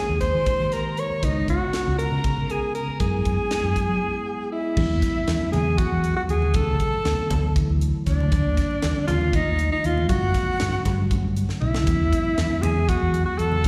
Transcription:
Already playing: G#3 A#3 C#4 D#4 G#4 G#5
0.09 D#2
0.20 C5 C6, kick, snare, closed hi-hat
0.34 D#3
0.46 G#3 A#3 C#4 G4, kick, closed hi-hat
0.60 D#3
0.72 A#4 A#5, snare, closed hi-hat
0.97 C#5 C#6, closed hi-hat
1.10 muted fretless electric bass stroke
1.22 C#2 G#3 B3 D#4 F#4 D#5, kick, closed hi-hat
1.48 C#2 F#4 F#5, kick, closed hi-hat
1.73 G#3 B3 D#4 F4, muted fretless electric bass stroke, snare, closed hi-hat
1.87 C#2
1.99 A#4 A#5, closed hi-hat
2.12 C#3
2.24 G#3 B3 D#4 G#4, kick, closed hi-hat
2.38 C#3
2.50 G#4 G#5, closed hi-hat
2.75 A#4 A#5, closed hi-hat
2.88 muted fretless electric bass stroke
3.00 F#2 G#3 B3 C#4 E4 G#4 G#5, kick, closed hi-hat
3.25 F#2, kick, closed hi-hat
3.51 G#3 B3 C#4 E4, muted fretless electric bass stroke, snare, closed hi-hat
3.64 F#2
3.76 kick, closed hi-hat
3.89 F#3
4.01 G#3 B3 C#4 E4
4.26 F#5
4.52 E4 D#5 E5
4.76 E2 F#3 G#3 B3 E4, kick, crash, high conga
4.90 D#2
5.02 kick, snare, closed hi-hat
5.15 muted fretless electric bass stroke, low conga
5.27 E2 F#3 G#3 B3 D#4, snare, closed hi-hat
5.40 muted fretless electric bass stroke
5.52 E2 G#4 G#5, snare, closed hi-hat, low conga
5.66 high conga
5.78 F#3 G#3 B3 D#4 F#4 F#5, kick, closed hi-hat
5.91 E2, low conga
6.04 closed hi-hat
6.16 F#4 F#5
6.29 D#2 G#4 G#5, closed hi-hat
6.42 low conga
6.54 D2 E3 F#3 A3 C#4 A4 A5, kick, closed hi-hat, high conga
6.67 C#2
6.80 kick, closed hi-hat
6.93 muted fretless electric bass stroke, low conga
7.05 D2 E3 F#3 A3 B3, snare, closed hi-hat
7.19 muted fretless electric bass stroke
7.31 D2, kick, closed hi-hat, low conga
7.43 high conga
7.55 E3 F#3 A3 E4, kick, closed hi-hat
7.70 D2, low conga
7.81 closed hi-hat
8.06 D2 D4 D5, kick, snare, closed hi-hat
8.20 low conga
8.32 D#2 D3 F3 G3 A#3, kick, closed hi-hat, high conga
8.46 D2
8.57 kick, snare, closed hi-hat
8.71 muted fretless electric bass stroke, low conga
8.82 D#2 D3 F3 G3 C4, snare, closed hi-hat
8.96 muted fretless electric bass stroke
9.07 D#2 F4 F5, snare, closed hi-hat, low conga
9.21 high conga
9.33 D#3 F3 G3 A3 D#4 D#5, kick, closed hi-hat
9.46 D#2, low conga
9.59 closed hi-hat
9.72 D#4 D#5
9.84 D#2 F4 F5, closed hi-hat
9.97 low conga
10.09 G2 D3 F#3 A3 B3 F#4 F#5, kick, closed hi-hat, high conga, low conga
10.23 F#2
10.34 kick, snare, closed hi-hat, low conga
10.48 muted fretless electric bass stroke
10.60 G2 D3 F#3 A3 D4, snare, closed hi-hat, low conga
10.74 muted fretless electric bass stroke
10.85 G2, kick, snare, closed hi-hat, low conga
10.98 high conga
11.11 D3 F#3 A3 C#4, kick, closed hi-hat
11.24 G2
11.36 closed hi-hat
11.49 snare
11.61 B1 E4 E5, mid tom
11.74 snare, low conga
11.86 E2 E3 F#3 G#3 B3, kick, closed hi-hat, high conga
12.00 D#2
12.13 kick, closed hi-hat
12.25 muted fretless electric bass stroke, low conga
12.37 E2 D#3 F#3 G#3 B3, snare, closed hi-hat
12.51 muted fretless electric bass stroke
12.62 E2 G#4 G#5, closed hi-hat, low conga
12.76 high conga
12.89 D#3 F#3 G#3 B3 F#4 F#5, kick, closed hi-hat
13.01 E2, low conga
13.14 closed hi-hat
13.26 F#4 F#5
13.38 E2 A4 A5, closed hi-hat
13.52 low conga
13.64 E3, closed hi-hat

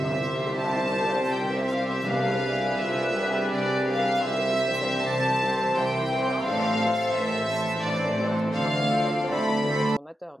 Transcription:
Already playing: C2 C3 G4 C5 E5
0.14 G3 C4 G4 C5
0.55 C2 C3 E4 A5
0.93 G3 C4 G4 C5
1.30 C2 C3 G5
1.50 E5
1.67 G3 C4 G4 C5 F5
1.88 E5
2.03 C2 C3 G3 B3 D4 G4 G#4 B4 F5
2.41 G3 D4 E4 G#4 B4
2.79 C2 C3 F4 E5
3.14 G3 D4 G4 G#4 B4
3.51 C2 C3 D5
3.88 G3 D4 G#4 B4 F5
4.24 C2 C3 C4 E4 G4 C5 E5
4.63 E3 C4 D4 G4 C5
5.02 C2 C3 C4 A5
5.39 E3 C4 G4 C5
5.75 C2 C3 E4 G5
6.11 E3 C4 G4 C5
6.43 A1 A2 E3 C4 D4 A4 C5 F5
6.47 A4
6.76 E3 C4 A4 C5
7.12 A1 A2 E5
7.45 E3 C4 A4 C5
7.81 A1 A2 D4 D5
8.15 E3 C4 A4 C5
8.52 D2 C4 D4 A4 C5 F5
8.89 F4 A4 C5 D5
8.93 D3 C4
9.30 D2 E4 A4 C5 B5
9.67 D3 C4 D4 A4 C5 D5

